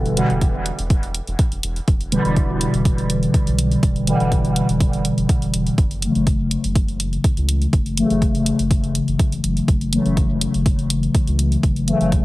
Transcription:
Already playing: sub bass E1, analog polysynth B2 D3 E3 G3
0.06 closed hi-hat
0.17 analog polysynth B2 D3 E3 G3, closed hi-hat
0.30 sub bass E1, closed hi-hat
0.41 kick, closed hi-hat
0.66 closed hi-hat
0.79 sub bass E1, closed hi-hat
0.90 kick, closed hi-hat
1.03 closed hi-hat
1.14 closed hi-hat
1.27 sub bass E1, closed hi-hat
1.39 kick, closed hi-hat
1.52 sub bass E1, closed hi-hat
1.63 sub bass E1, closed hi-hat
1.76 closed hi-hat
1.88 sub bass E1, kick, closed hi-hat
2.01 closed hi-hat
2.12 analog polysynth B2 D3 E3 G3, closed hi-hat
2.25 sub bass E1, analog polysynth B2 D3 E3 G3, closed hi-hat
2.36 kick, closed hi-hat
2.61 closed hi-hat
2.74 sub bass E1, closed hi-hat
2.85 kick, closed hi-hat
2.98 closed hi-hat
3.10 closed hi-hat
3.23 closed hi-hat
3.34 kick, closed hi-hat
3.47 sub bass B1, closed hi-hat
3.59 closed hi-hat
3.71 closed hi-hat
3.83 sub bass E1, kick, closed hi-hat
3.96 closed hi-hat
4.07 analog polysynth B2 D3 E3 G3, closed hi-hat
4.20 sub bass E1, analog polysynth B2 D3 E3 G3, closed hi-hat
4.32 kick, closed hi-hat
4.45 closed hi-hat
4.56 closed hi-hat
4.69 sub bass E1, closed hi-hat
4.80 kick, closed hi-hat
4.93 closed hi-hat
5.05 closed hi-hat
5.18 sub bass E1, closed hi-hat
5.29 kick, closed hi-hat
5.42 sub bass E1, closed hi-hat
5.53 sub bass E1, closed hi-hat
5.67 closed hi-hat
5.78 sub bass F#1, kick, closed hi-hat
5.91 closed hi-hat
6.02 analog polysynth C#3 E3 F#3 A3, closed hi-hat
6.15 sub bass F#1, analog polysynth C#3 E3 F#3 A3, closed hi-hat
6.27 kick, closed hi-hat
6.51 closed hi-hat
6.64 sub bass F#1, closed hi-hat
6.75 kick, closed hi-hat
6.88 closed hi-hat
7.00 closed hi-hat
7.13 closed hi-hat
7.24 kick, closed hi-hat
7.37 sub bass C#2, closed hi-hat
7.49 closed hi-hat
7.62 closed hi-hat
7.73 sub bass F#1, kick, closed hi-hat
7.86 closed hi-hat
7.97 analog polysynth C#3 E3 F#3 A3, closed hi-hat
8.10 sub bass F#1, analog polysynth C#3 E3 F#3 A3, closed hi-hat
8.22 kick, closed hi-hat
8.35 closed hi-hat
8.46 closed hi-hat
8.59 sub bass F#1, closed hi-hat
8.71 kick, closed hi-hat
8.84 closed hi-hat
8.95 closed hi-hat
9.08 sub bass F#1, closed hi-hat
9.19 kick, closed hi-hat
9.32 sub bass F#1, closed hi-hat
9.44 sub bass F#1, closed hi-hat
9.57 closed hi-hat
9.68 sub bass F#1, kick, closed hi-hat
9.81 closed hi-hat
9.93 analog polysynth C#3 E3 F#3 A3, closed hi-hat
10.05 sub bass F#1, analog polysynth C#3 E3 F#3 A3, closed hi-hat
10.17 kick, closed hi-hat
10.41 closed hi-hat
10.54 sub bass F#1, closed hi-hat
10.66 kick, closed hi-hat
10.79 closed hi-hat
10.90 closed hi-hat
11.03 closed hi-hat
11.15 kick, closed hi-hat
11.27 sub bass C#2, closed hi-hat
11.39 closed hi-hat
11.52 closed hi-hat
11.63 sub bass F#1, kick, closed hi-hat
11.76 closed hi-hat
11.88 analog polysynth C#3 E3 F#3 A3, closed hi-hat
12.01 sub bass F#1, analog polysynth C#3 E3 F#3 A3, closed hi-hat
12.12 kick, closed hi-hat

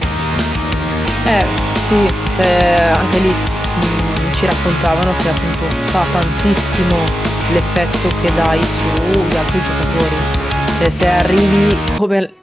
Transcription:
0.02 picked electric bass D#2, distorted electric guitar D#3 A#3, kick, open hi-hat
0.06 distorted electric guitar D#4
0.18 picked electric bass D#2
0.36 picked electric bass D#2, snare, open hi-hat
0.52 picked electric bass D#2, distorted electric guitar A#3 D#4, kick
0.57 distorted electric guitar D#3
0.72 picked electric bass D#2, kick, open hi-hat
0.89 picked electric bass D#2
1.06 picked electric bass G1, distorted electric guitar D#3 A#3 D#4, snare, open hi-hat
1.26 snare
1.40 picked electric bass G#1, distorted electric guitar G#2 D#3 G#3, kick, crash
1.57 distorted electric guitar G#2 D#3 G#3, kick, crash
1.74 picked electric bass G#1, distorted electric guitar G#2 D#3 G#3, snare, crash
1.90 picked electric bass G#1, distorted electric guitar G#2 D#3 G#3, crash
2.08 picked electric bass G#1, distorted electric guitar G#2 D#3 G#3, kick, crash
2.26 picked electric bass G#1, distorted electric guitar G#2 D#3 G#3, kick, crash
2.43 picked electric bass G#1, distorted electric guitar G#2 D#3 G#3, snare, crash
2.60 picked electric bass G#1, distorted electric guitar G#2 D#3 G#3, kick, crash
2.76 picked electric bass G#1, distorted electric guitar G#2 D#3 G#3, kick, crash
2.95 picked electric bass F#2, distorted electric guitar G#2 D#3 G#3, kick, crash
3.12 picked electric bass G#1, distorted electric guitar G#2 D#3 G#3, snare, crash
3.30 picked electric bass G#1, distorted electric guitar G#2 D#3 G#3, crash
3.47 picked electric bass G#1, distorted electric guitar G#2 D#3 G#3, kick, crash
3.64 picked electric bass G#1, distorted electric guitar G#2 D#3 G#3, kick, crash
3.82 picked electric bass G#1, distorted electric guitar G#2 D#3 G#3, snare, crash
3.99 picked electric bass G#1, distorted electric guitar G#2 D#3 G#3, kick, crash
4.16 picked electric bass C#2, distorted electric guitar C#3 G#3 C#4, kick, crash
4.33 distorted electric guitar C#3 G#3 C#4, kick, crash
4.50 picked electric bass C#2, distorted electric guitar C#3 G#3 C#4, snare, crash
4.68 picked electric bass C#2, distorted electric guitar C#3 G#3 C#4, crash
4.86 picked electric bass C#2, distorted electric guitar C#3 G#3 C#4, kick, crash
5.02 picked electric bass C#2, distorted electric guitar C#3 G#3 C#4, kick, crash
5.19 picked electric bass C#2, distorted electric guitar C#3 G#3 C#4, snare, crash
5.37 picked electric bass C#2, distorted electric guitar C#3 G#3 C#4, kick, crash
5.54 picked electric bass C#2, distorted electric guitar C#3 G#3 C#4, kick, crash
5.71 picked electric bass A#2, distorted electric guitar C#3 G#3 C#4, kick, crash
5.87 picked electric bass C#2, distorted electric guitar C#3 G#3 C#4, snare, crash
6.04 picked electric bass C#2, distorted electric guitar C#3 G#3 C#4, crash
6.21 picked electric bass C#2, distorted electric guitar C#3 G#3 C#4, kick, crash
6.38 picked electric bass C#2, distorted electric guitar C#3 G#3 C#4, kick, crash
6.56 picked electric bass C#2, distorted electric guitar C#3 G#3 C#4, snare, crash
6.72 picked electric bass F#1, distorted electric guitar C#3 G#3 C#4, snare
6.88 picked electric bass G#1, distorted electric guitar G#2 D#3, kick, crash
6.93 distorted electric guitar G#3
7.07 picked electric bass G#1, kick, crash
7.24 picked electric bass G#1, snare, crash
7.41 picked electric bass G#1, distorted electric guitar D#3 G#3, crash
7.45 distorted electric guitar G#2
7.59 picked electric bass G#1, kick, crash
7.76 picked electric bass G#1, kick, crash
7.91 picked electric bass G#1, distorted electric guitar G#2 D#3, snare, crash
7.96 distorted electric guitar G#3
8.11 kick, crash
8.26 picked electric bass G#1, distorted electric guitar G#2 D#3, kick, crash
8.30 distorted electric guitar G#3
8.45 picked electric bass G#1, kick, crash
8.62 picked electric bass G#1, snare, crash
8.78 picked electric bass G#1, distorted electric guitar G#2 D#3 G#3, crash
8.97 picked electric bass G#1, kick, crash
9.14 picked electric bass G#1, kick, crash
9.30 picked electric bass G#1, distorted electric guitar G#2 D#3 G#3, snare, crash
9.47 picked electric bass C#2, distorted electric guitar C#3 G#3 C#4, kick, crash
9.66 picked electric bass C#2, crash
9.83 picked electric bass C#2, kick, crash
9.98 picked electric bass C#2, distorted electric guitar C#3 G#3, snare, crash
10.03 distorted electric guitar C#4
10.17 picked electric bass C#2, crash
10.34 picked electric bass C#2, kick, crash
10.50 picked electric bass C#2, distorted electric guitar G#3 C#4, kick, crash
10.54 distorted electric guitar C#3
10.67 picked electric bass D2, snare, crash
10.86 kick, crash
11.00 picked electric bass D#2, distorted electric guitar D#3 A#3, kick, crash
11.04 distorted electric guitar D#4
11.20 picked electric bass D#2, kick, crash
11.37 picked electric bass D#2, snare, crash
11.53 picked electric bass D#2, distorted electric guitar D#3 A#3 D#4, crash
11.71 picked electric bass D#2, kick, crash
11.88 picked electric bass D#2, kick, crash

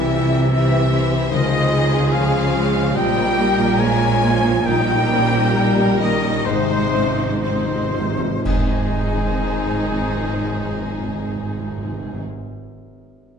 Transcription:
Already playing: grand piano C2 G4, double bass section C2, cello section C3, harp C3 C4 G4 G5, french horn section E3, viola section G3 E4, violin section E4 G4 E5, oboe E5, flute E5
0.13 viola section E4, grand piano F4, harp G4
0.32 grand piano G4, harp C5
0.51 viola section E3 G4, french horn section E3, grand piano C4, violin section E4 C5 E5, oboe E5, flute E5, harp G5
0.72 harp C5, grand piano E5
0.91 viola section E3, grand piano C4, harp E5
1.12 grand piano G4, harp G4
1.31 grand piano C#2, double bass section C#2, cello section C#3, harp C#3, french horn section D#3, viola section F3 F4, violin section G#4 D#5, flute D#5, oboe D#5
1.52 harp G#3, grand piano F4
1.72 viola section G#3, grand piano D#4, harp F4
1.93 grand piano F4, harp G#4
2.12 french horn section F3, viola section G#3 C#4, grand piano G#3, flute F5, violin section F5, oboe F5, harp F5
2.34 grand piano C#4, harp G#4
2.53 viola section G#3, grand piano G#3, harp C#4
2.75 grand piano F4, harp F4
2.94 double bass section A#1, cello section A#2, harp A#2, grand piano A#2, french horn section G3, viola section G3 C4, violin section A#4 D#5 G5, flute G5, oboe G5
3.16 harp A#3, grand piano F4
3.36 viola section A#3, grand piano D#4, harp F4
3.58 grand piano F4, harp A#4
3.78 viola section F3, french horn section G#3, grand piano A#3, violin section C#5 G#5, harp F5, flute G#5, oboe G#5
4.00 harp A#4, grand piano C#5
4.22 viola section F3, grand piano A#3, harp C#5
4.44 harp F4, grand piano F4
4.65 harp A#2, grand piano A#2, viola section D#3 D#4, french horn section G3, violin section A#4 G5, flute G5, oboe G5
4.88 harp A#3, grand piano D#4
5.10 viola section C4, grand piano C#4, harp D#4
5.33 grand piano D#4, harp A#4
5.55 viola section G3 A#3, grand piano A#3, violin section D#4, harp D#5
5.78 harp A#4, grand piano D#5
6.00 french horn section D#3, grand piano A#3, viola section C#4, flute D#5, harp D#5, violin section D#5, oboe D#5
6.23 grand piano D#4, harp D#4
6.45 double bass section G#1, harp G#2, timpani G#2, cello section G#2, grand piano G#2, french horn section C3, viola section G#3 D#4, flute C5, violin section C5, oboe C5
6.55 timpani G#2
6.69 harp C4, grand piano D#4
6.94 viola section F3, grand piano C#4, harp D#4
6.98 timpani G#2
7.07 timpani G#2
7.16 timpani G#2, grand piano D#4, harp C5
7.24 timpani G#2
7.34 timpani G#2
7.41 timpani G#2, french horn section C3, viola section D#3 C4, grand piano C4, violin section D#4 C5, flute C5, oboe C5, harp D#5
7.52 timpani G#2
7.61 timpani G#2
7.67 timpani G#2, harp C5, grand piano D#5
7.80 timpani G#2
7.89 timpani G#2
7.94 grand piano C4, harp D#5
7.99 timpani G#2
8.08 timpani G#2
8.17 timpani G#2, harp D#4, grand piano D#4
8.25 timpani G#2
8.44 double bass section G#1, timpani G#2, harp G#2, cello section G#2, grand piano G#2, viola section D#3 C4, french horn section G#3, oboe D#4, violin section D#4 G#4, flute G#5, concert bass drum, crash
8.51 timpani G#2, harp G#3, grand piano G#3
8.58 timpani G#2, harp C4, grand piano C4
8.65 timpani G#2, harp D#4, grand piano D#4
8.73 timpani G#2, harp D#5, grand piano D#5
8.80 timpani G#2
8.87 timpani G#2
8.95 timpani G#2
9.02 timpani G#2
9.10 timpani G#2
9.17 timpani G#2
9.23 timpani G#2
9.31 timpani G#2
9.38 timpani G#2
9.45 timpani G#2
9.52 timpani G#2
9.59 timpani G#2
9.66 timpani G#2
9.74 timpani G#2
9.81 timpani G#2
9.88 timpani G#2
9.95 timpani G#2
10.02 timpani G#2
10.08 timpani G#2
10.16 timpani G#2
10.23 timpani G#2
10.29 timpani G#2
10.36 timpani G#2
10.43 timpani G#2
10.50 timpani G#2
10.58 timpani G#2
10.65 timpani G#2
10.72 timpani G#2
10.80 timpani G#2
10.86 timpani G#2
10.94 timpani G#2
11.01 timpani G#2
11.08 timpani G#2
11.14 timpani G#2
11.21 timpani G#2
11.28 timpani G#2
11.35 timpani G#2
11.43 timpani G#2
11.50 timpani G#2
11.57 timpani G#2
11.63 timpani G#2
11.71 timpani G#2
11.78 timpani G#2
11.85 timpani G#2
11.92 timpani G#2
11.99 timpani G#2
12.06 timpani G#2
12.14 timpani G#2

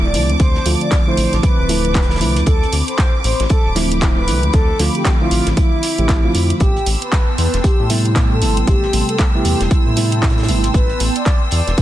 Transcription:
Already playing: analog synth bass D1, analog synth pad C4 A5 D6, violin section D6
0.04 soft synth lead D5
0.14 analog synth bass C2, fm electric piano D3 F3 A3 C4 E4, closed hi-hat, open hi-hat
0.29 analog synth bass D2, closed hi-hat
0.40 analog synth bass D2, soft synth lead C5, kick, closed hi-hat
0.54 snare
0.65 analog synth bass D2, fm electric piano D3 F3 A3 C4 F4, closed hi-hat, open hi-hat
0.81 soft synth lead D5, closed hi-hat
0.91 kick, snare, clap, closed hi-hat
1.06 fm electric piano D3 F3 A3 C4 E4, soft synth lead C5
1.17 analog synth bass A1, closed hi-hat, open hi-hat
1.33 analog synth bass A1, snare, closed hi-hat
1.43 soft synth lead B4, kick, closed hi-hat
1.59 analog synth bass D1
1.69 fm electric piano D3 F3 A3 C4 E4, closed hi-hat, open hi-hat
1.85 closed hi-hat
1.95 kick, snare, clap, closed hi-hat
2.02 snare, closed hi-hat
2.10 snare, closed hi-hat
2.16 snare, closed hi-hat
2.20 analog synth bass C2, fm electric piano D3 F3 A3 C4 E4, closed hi-hat, open hi-hat
2.36 analog synth bass D2, closed hi-hat
2.46 analog synth bass D2, soft synth lead A4, analog synth pad B5, kick, closed hi-hat
2.63 closed hi-hat
2.72 analog synth bass D2, closed hi-hat, open hi-hat
2.88 soft synth lead C5, closed hi-hat
2.98 kick, snare, clap, closed hi-hat
3.24 analog synth bass A1, soft synth lead C5, closed hi-hat, open hi-hat
3.40 analog synth bass A1, snare, closed hi-hat
3.49 soft synth lead A4, kick, closed hi-hat
3.66 analog synth bass D1
3.76 fm electric piano D3 F3 A3 C4 E4, snare, closed hi-hat, open hi-hat
3.92 closed hi-hat
4.01 fm electric piano D3 F3 A3 C4 E4, kick, snare, clap, closed hi-hat
4.17 soft synth lead B4
4.27 analog synth bass C2, fm electric piano D3 F3 A3 C4 E4, closed hi-hat, open hi-hat
4.43 analog synth bass D2, closed hi-hat
4.53 analog synth bass D2, soft synth lead A4, kick, snare, closed hi-hat
4.79 analog synth bass D2, fm electric piano D3 F3 A3 C4 F4, snare, closed hi-hat, open hi-hat
4.95 soft synth lead G4, closed hi-hat
5.05 kick, snare, clap, closed hi-hat
5.20 fm electric piano D3 F3 A3 C4 E4, soft synth lead F4
5.31 analog synth bass A1, closed hi-hat, open hi-hat
5.46 analog synth bass A1, snare, closed hi-hat
5.57 soft synth lead E4, kick, closed hi-hat
5.83 closed hi-hat, open hi-hat
5.98 analog synth bass A1, fm electric piano D3 F3 A3 C4 G4, closed hi-hat
6.09 kick, snare, clap, closed hi-hat
6.24 fm electric piano D3 F3 A3 C4 F4
6.34 analog synth bass F2, closed hi-hat, open hi-hat
6.50 closed hi-hat
6.60 analog synth bass A1, analog synth pad B3 G5 A5 C6, soft synth lead G4, violin section E6, kick, closed hi-hat
6.77 closed hi-hat
6.86 analog synth bass A1, closed hi-hat, open hi-hat
7.02 soft synth lead B4, closed hi-hat
7.12 kick, snare, clap, closed hi-hat
7.38 analog synth bass E2, soft synth lead B4, closed hi-hat, open hi-hat
7.54 analog synth bass E1, snare, closed hi-hat
7.64 soft synth lead G4, kick, closed hi-hat
7.80 analog synth bass A2
7.89 fm electric piano C3 G3 A3 B3 E4, snare, closed hi-hat, open hi-hat
8.05 closed hi-hat
8.15 fm electric piano C3 G3 A3 B3 E4, kick, snare, clap, closed hi-hat
8.31 soft synth lead A4
8.41 analog synth bass G1, fm electric piano C3 G3 A3 B3 E4, closed hi-hat, open hi-hat
8.57 analog synth bass A1, closed hi-hat
8.67 analog synth bass A1, soft synth lead G4, kick, closed hi-hat
8.83 snare
8.93 analog synth bass A1, fm electric piano C3 G3 A3 B3 G4, closed hi-hat, open hi-hat
9.09 soft synth lead A4, closed hi-hat
9.19 kick, snare, clap, closed hi-hat
9.34 fm electric piano C3 G3 A3 B3 E4, soft synth lead G4
9.45 analog synth bass E2, closed hi-hat, open hi-hat
9.61 analog synth bass E1, snare, closed hi-hat
9.71 soft synth lead E4, kick, closed hi-hat
9.86 analog synth bass A2
9.96 fm electric piano C3 G3 A3 B3 E4, closed hi-hat, open hi-hat
10.12 closed hi-hat
10.22 kick, snare, clap, closed hi-hat
10.30 snare, closed hi-hat
10.38 snare, closed hi-hat
10.43 snare, closed hi-hat
10.48 analog synth bass G1, fm electric piano C3 G3 A3 B3 E4, closed hi-hat, open hi-hat
10.64 analog synth bass A1, closed hi-hat
10.74 analog synth bass A1, soft synth lead B4, kick, closed hi-hat
10.89 closed hi-hat
11.00 analog synth bass A1, closed hi-hat, open hi-hat
11.16 soft synth lead D5, closed hi-hat
11.26 kick, snare, clap, closed hi-hat
11.51 analog synth bass E2, soft synth lead D5, closed hi-hat, open hi-hat
11.67 analog synth bass E1, snare, closed hi-hat
11.78 soft synth lead B4, kick, closed hi-hat

